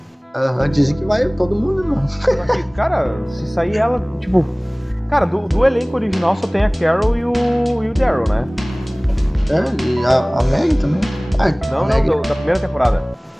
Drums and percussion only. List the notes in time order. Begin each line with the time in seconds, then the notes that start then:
5.51 kick, closed hi-hat
5.81 closed hi-hat
6.13 snare, closed hi-hat
6.42 closed hi-hat
6.60 kick
6.74 closed hi-hat
7.02 kick, closed hi-hat
7.35 snare, closed hi-hat
7.66 closed hi-hat
7.95 kick, closed hi-hat
8.26 kick, closed hi-hat
8.58 snare, closed hi-hat
8.87 closed hi-hat
9.04 kick
9.17 kick, closed hi-hat
9.35 kick, snare
9.47 closed hi-hat
9.66 closed hi-hat
9.79 snare, closed hi-hat
10.10 closed hi-hat
10.40 kick, closed hi-hat, crash
10.70 kick, closed hi-hat
11.02 snare, closed hi-hat
11.32 kick, closed hi-hat
11.63 closed hi-hat
11.92 kick, closed hi-hat
12.24 snare, closed hi-hat
12.55 closed hi-hat
12.85 kick, closed hi-hat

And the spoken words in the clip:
Aham, dizem que vai todo mundo. Só que, cara, se sair ela, tipo. Cara, do, do elenco original só tem a Carol e o, e o Daryl, né? É, e a, a Meg também. Ah, Não, não, do- da primeira temporada.